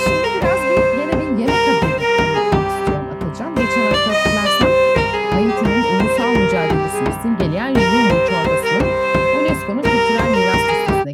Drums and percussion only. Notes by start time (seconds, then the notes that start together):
0.06 frame drum
0.42 frame drum
0.59 frame drum
0.77 frame drum
0.95 frame drum
1.12 frame drum
1.48 frame drum
1.82 frame drum
2.18 frame drum
2.35 frame drum
2.52 frame drum
2.87 frame drum
3.21 frame drum
3.39 frame drum
3.56 frame drum
3.91 frame drum
4.25 frame drum
4.45 frame drum
4.61 frame drum
4.96 frame drum
5.14 frame drum
5.32 frame drum
5.65 frame drum
6.00 frame drum
6.35 frame drum
6.54 frame drum
6.70 frame drum
7.06 frame drum
7.40 frame drum
7.57 frame drum
7.75 frame drum
8.10 frame drum
8.44 frame drum
8.63 frame drum
8.80 frame drum
8.97 frame drum
9.14 frame drum
9.33 frame drum
9.48 frame drum
9.67 frame drum
9.85 frame drum
10.19 frame drum
10.53 frame drum
10.71 frame drum
10.88 frame drum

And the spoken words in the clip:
şimdi biraz bir gene bir yemek haberi anlatmak istiyorum Atacan. Geçen hafta hatırlarsan Haiti'nin ulusal mücadelesini simgeleyen Jumu çorbasının UNESCO'nun kültürel miras listesine